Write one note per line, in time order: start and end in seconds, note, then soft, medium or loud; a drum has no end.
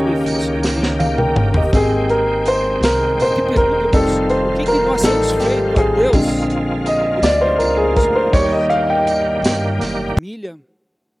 0.00 0.22 D#2 medium
0.00 1.69 C#3 medium
0.00 0.59 D#3 medium
0.00 1.71 D#3 medium
0.00 1.71 A#3 medium
0.00 0.42 C#4 medium
0.00 0.42 D#4 medium
0.00 0.43 G4 medium
0.00 1.71 G4 medium
0.00 0.43 A#4 medium
0.00 0.43 C#5 loud
0.26 1.32 C#2 medium
0.26 closed hi-hat medium
0.26 tambourine medium
0.63 snare medium
0.63 tambourine medium
0.83 snare medium
0.99 1.17 F5 medium
0.99 high tom medium
0.99 tambourine medium
1.18 1.53 A#4 medium
1.18 1.53 G5 medium
1.18 mid tom medium
1.36 1.70 G1 medium
1.36 mid tom loud
1.54 1.71 G4 soft
1.54 1.90 D#5 medium
1.54 floor tom loud
1.72 2.79 G#1 medium
1.72 6.09 D#3 medium
1.72 3.91 G#3 medium
1.72 2.79 A#3 soft
1.72 3.91 C4 soft
1.72 2.79 C4 medium
1.72 2.79 G4 soft
1.72 2.12 G#4 medium
1.72 3.91 G5 medium
1.72 kick loud
1.72 closed hi-hat medium
1.72 tambourine medium
2.09 2.48 A#4 medium
2.09 closed hi-hat soft
2.46 2.85 C5 medium
2.46 closed hi-hat medium
2.46 tambourine soft
2.81 3.16 C2 medium
2.81 3.22 A#4 medium
2.81 snare medium
2.81 closed hi-hat medium
2.81 tambourine medium
3.18 3.53 D#1 medium
3.18 3.55 C5 medium
3.18 closed hi-hat soft
3.18 tambourine soft
3.56 3.90 E1 medium
3.56 3.95 A#4 medium
3.56 kick medium
3.56 closed hi-hat medium
3.92 4.99 F1 medium
3.92 6.12 F3 medium
3.92 4.99 G3 medium
3.92 4.99 C4 soft
3.92 6.11 C4 medium
3.92 5.00 D#4 medium
3.92 8.30 F4 medium
3.92 4.31 A4 medium
3.92 kick loud
3.92 closed hi-hat medium
3.92 tambourine medium
4.29 4.68 C5 medium
4.29 closed hi-hat soft
4.66 5.05 A#4 medium
4.66 closed hi-hat medium
4.66 tambourine soft
5.02 5.36 A1 medium
5.02 5.37 G3 soft
5.02 5.37 A3 soft
5.02 5.37 D#4 medium
5.02 5.38 A4 medium
5.02 snare medium
5.02 closed hi-hat medium
5.02 tambourine medium
5.38 5.73 G#1 medium
5.38 5.78 G4 medium
5.38 snare soft
5.38 closed hi-hat soft
5.38 tambourine medium
5.76 6.10 A1 medium
5.76 6.46 G#4 medium
5.76 kick medium
5.76 closed hi-hat medium
6.13 7.19 A#1 medium
6.13 7.20 D3 soft
6.13 8.32 F3 medium
6.13 7.20 G#3 soft
6.13 8.32 G#3 medium
6.13 8.32 A#3 medium
6.13 7.20 C4 soft
6.13 kick loud
6.13 closed hi-hat medium
6.13 tambourine medium
6.50 closed hi-hat soft
6.86 7.25 D#5 medium
6.86 closed hi-hat medium
6.86 tambourine soft
7.22 7.57 D2 medium
7.22 7.42 D5 medium
7.22 snare medium
7.22 closed hi-hat medium
7.22 tambourine medium
7.41 7.61 C5 medium
7.58 7.94 C#2 medium
7.58 7.78 A#4 medium
7.58 closed hi-hat soft
7.58 tambourine medium
7.77 7.82 G#4 medium
7.96 8.31 D2 medium
7.96 8.14 A#4 medium
7.96 kick medium
7.96 closed hi-hat medium
8.15 8.33 C5 medium
8.32 9.40 D#2 medium
8.32 10.19 D#3 medium
8.32 8.82 G3 medium
8.32 10.19 G3 medium
8.32 10.19 A#3 medium
8.32 8.82 A#3 soft
8.32 8.82 D#4 medium
8.32 10.19 G4 medium
8.32 8.51 C#5 medium
8.32 kick loud
8.32 closed hi-hat medium
8.32 tambourine medium
8.52 8.71 D#5 medium
8.70 8.87 F5 medium
8.70 closed hi-hat soft
8.90 9.24 G5 medium
9.07 closed hi-hat medium
9.07 tambourine soft
9.42 9.77 G2 medium
9.42 snare medium
9.42 closed hi-hat medium
9.42 tambourine medium
9.79 10.14 F#1 medium
9.79 snare soft
9.79 closed hi-hat soft
9.79 tambourine soft